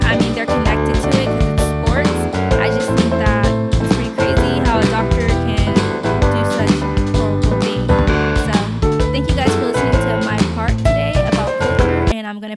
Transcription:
0.01 fingered electric bass A1, kick, closed hi-hat, tambourine, muted conga, low conga
0.10 grand piano B3 D4 G4 D5, snare
0.19 fingered electric bass B1, snare, clap, closed hi-hat, tambourine, high conga
0.34 closed hi-hat
0.48 fingered electric bass E2, baritone saxophone G2, grand piano B3 D4 G4 D5, snare, closed hi-hat, tambourine, high conga
0.56 fingered electric bass D#2
0.65 baritone saxophone D2, fingered electric bass D2, grand piano A3 D4 F#4 D5, kick, closed hi-hat, tambourine, muted conga
0.94 kick, closed hi-hat, tambourine, muted conga
1.03 fingered electric bass D2, grand piano A3 D4 F#4 D5
1.12 fingered electric bass A1, snare, clap, closed hi-hat, tambourine, high conga
1.26 grand piano A3 D4 F#4 D5
1.41 fingered electric bass D3, kick, closed hi-hat, tambourine
1.58 fingered electric bass D2, grand piano A3 D4 F#4 D5, kick, closed hi-hat, tambourine, muted conga
1.86 fingered electric bass E2, kick, closed hi-hat, tambourine, muted conga, low conga
1.96 grand piano A3 D4 F#4 D5
2.05 baritone saxophone E2, grand piano D5, snare, clap, closed hi-hat, tambourine, high conga
2.33 baritone saxophone F#2, fingered electric bass F#2, grand piano A4 F#5, closed hi-hat, tambourine, high conga
2.51 fingered electric bass A1, baritone saxophone A2, grand piano A3 C4 E4 C5, kick, closed hi-hat, muted conga
2.80 closed hi-hat, tambourine, muted conga
2.88 fingered electric bass A1, grand piano A3 C4 E4 C5
2.97 fingered electric bass E2, snare, clap, closed hi-hat, tambourine, high conga
3.11 grand piano A3 C4 E4 C5
3.26 fingered electric bass A2, kick, closed hi-hat, tambourine
3.43 grand piano A3 C4 E4 C5, kick, closed hi-hat, tambourine, muted conga, low conga
3.72 fingered electric bass A1, kick, closed hi-hat, tambourine, muted conga, low conga
3.80 grand piano A3 C4 E4 C5, snare
3.90 fingered electric bass B1, snare, clap, closed hi-hat, tambourine, high conga
4.04 closed hi-hat
4.18 fingered electric bass F#1, baritone saxophone A2, grand piano A3 C4 E4 C5, closed hi-hat, tambourine, high conga
4.28 fingered electric bass F1
4.37 fingered electric bass E1, baritone saxophone E2, grand piano G3 B3 E4 B4, kick, closed hi-hat, tambourine, muted conga
4.65 kick, closed hi-hat, tambourine, muted conga
4.74 fingered electric bass E1, grand piano G3 B3 E4 B4
4.82 fingered electric bass B1, snare, clap, closed hi-hat, tambourine, high conga
4.98 grand piano G3 B3 E4 B4
5.11 fingered electric bass E2, kick, closed hi-hat, tambourine
5.20 closed hi-hat
5.28 fingered electric bass E1, grand piano G3 B3 E4 G4, kick, closed hi-hat, tambourine
5.57 fingered electric bass F#1, kick, closed hi-hat, tambourine, muted conga, low conga
5.66 grand piano G3 B3 E4 B4
5.75 fingered electric bass G1, baritone saxophone D2, snare, clap, closed hi-hat, tambourine, high conga
6.03 fingered electric bass A1, baritone saxophone E2, grand piano G3 B3 E4 B4, snare, closed hi-hat, tambourine, high conga
6.13 fingered electric bass G#1
6.21 fingered electric bass G1, baritone saxophone G2, grand piano G3 B3 D4 B4, kick, closed hi-hat, tambourine, muted conga
6.50 closed hi-hat, tambourine, muted conga
6.59 fingered electric bass G1, grand piano G3 B3 D4 B4
6.68 fingered electric bass D2, snare, clap, closed hi-hat, tambourine, high conga
6.81 grand piano G3 B3 D4 B4
6.97 fingered electric bass G2, kick, closed hi-hat
7.07 closed hi-hat
7.14 fingered electric bass G1, grand piano G3 B3 D4 B4, kick, closed hi-hat, tambourine, muted conga, low conga
7.42 fingered electric bass A1, kick, closed hi-hat, tambourine, muted conga, low conga
7.51 grand piano G3 B3 D4 B4
7.61 snare, clap, tambourine, high conga
7.76 fingered electric bass B1, high conga
7.88 fingered electric bass E2, baritone saxophone G2, grand piano G3 B3 D4 B4, mid tom, tambourine, high conga
7.99 fingered electric bass D#2, floor tom
8.07 fingered electric bass D2, baritone saxophone D2, grand piano A3 D4 F#4, kick, crash, muted conga
8.35 kick, closed hi-hat, tambourine, muted conga
8.45 fingered electric bass D2
8.53 fingered electric bass A1, snare, clap, closed hi-hat, tambourine, high conga
8.82 fingered electric bass D3, grand piano A3 D4 F#4 A4, kick, closed hi-hat, tambourine
8.92 closed hi-hat
8.99 fingered electric bass D2, grand piano B4, kick, closed hi-hat, tambourine, muted conga
9.28 fingered electric bass E2, kick, closed hi-hat, tambourine, muted conga, low conga
9.40 snare
9.45 baritone saxophone E2, fingered electric bass F#2, grand piano A4, snare, clap, closed hi-hat, tambourine, high conga
9.74 fingered electric bass B1, baritone saxophone F#2, grand piano B4, snare, closed hi-hat, tambourine, high conga
9.84 fingered electric bass A#1
9.92 fingered electric bass A1, baritone saxophone A2, grand piano A3 C4 E4 C5, kick, closed hi-hat, tambourine, muted conga
10.21 closed hi-hat, tambourine, muted conga
10.30 fingered electric bass A1
10.39 fingered electric bass E2, snare, clap, closed hi-hat, tambourine, high conga
10.68 fingered electric bass A2, kick, closed hi-hat
10.78 closed hi-hat
10.85 fingered electric bass A1, grand piano E5, kick, closed hi-hat, tambourine, muted conga, low conga
11.13 fingered electric bass B1, grand piano D5, kick, closed hi-hat, tambourine, muted conga, low conga
11.25 snare
11.31 fingered electric bass C2, snare, clap, closed hi-hat, tambourine, high conga
11.42 grand piano D5
11.47 grand piano C5, closed hi-hat
11.60 fingered electric bass F#1, baritone saxophone A2, closed hi-hat, tambourine, high conga
11.69 fingered electric bass F1
11.78 fingered electric bass E1, baritone saxophone E2, grand piano G3 B3 E4 B4, kick, closed hi-hat, muted conga
12.07 kick, closed hi-hat, tambourine, muted conga

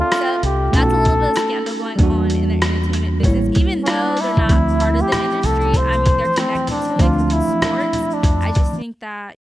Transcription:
Already playing: tine electric piano C4 F4 A4 E5
0.00 flugelhorn F4
0.12 cross-stick, closed hi-hat
0.43 fingered electric bass C2, flugelhorn G4, closed hi-hat
0.71 fingered electric bass B1, tine electric piano A3 C#4, kick, closed hi-hat
0.76 tine electric piano D#4 F4, flugelhorn A4
0.85 tine electric piano F#4
1.05 kick, closed hi-hat
1.36 cross-stick, closed hi-hat
1.66 open hi-hat
1.96 fingered electric bass E2, tine electric piano G3 A#3, kick, closed hi-hat
2.01 tine electric piano D4 F#4
2.30 closed hi-hat
2.62 cross-stick, closed hi-hat
2.93 closed hi-hat
3.20 fingered electric bass A1, tine electric piano G3 A#3, kick
3.24 tine electric piano E4 C#5, closed hi-hat
3.55 kick, closed hi-hat
3.83 flugelhorn C#4, closed hi-hat
3.88 flugelhorn D4, cross-stick
4.17 open hi-hat
4.21 flugelhorn E4
4.37 fingered electric bass C#2, kick
4.46 fingered electric bass D2, tine electric piano F3 A3, kick, closed hi-hat, shaker
4.51 tine electric piano C4 E4
4.68 shaker
4.80 closed hi-hat, shaker
4.99 flugelhorn G4, shaker
5.12 cross-stick, closed hi-hat, high conga, low conga, shaker
5.31 shaker
5.43 fingered electric bass C2, flugelhorn A4, closed hi-hat, low conga, shaker
5.61 shaker
5.74 flugelhorn C5, kick, closed hi-hat, shaker
5.93 shaker
6.06 kick, closed hi-hat, shaker
6.24 high conga, shaker
6.36 flugelhorn C4, cross-stick, closed hi-hat, shaker
6.55 high conga, shaker
6.67 flugelhorn D4, open hi-hat, low conga, shaker
6.87 shaker
6.96 fingered electric bass D2, tine electric piano F3 A3, kick, closed hi-hat
7.00 tine electric piano C4 D4, flugelhorn F4, shaker
7.19 shaker
7.30 flugelhorn E4, closed hi-hat, shaker
7.48 high conga, shaker
7.62 cross-stick, closed hi-hat, high conga, low conga, shaker
7.80 shaker
7.93 closed hi-hat, low conga, shaker
8.11 flugelhorn D4, shaker
8.23 fingered electric bass F2, kick, closed hi-hat, shaker
8.41 shaker
8.54 kick, closed hi-hat, shaker
8.73 high conga, shaker

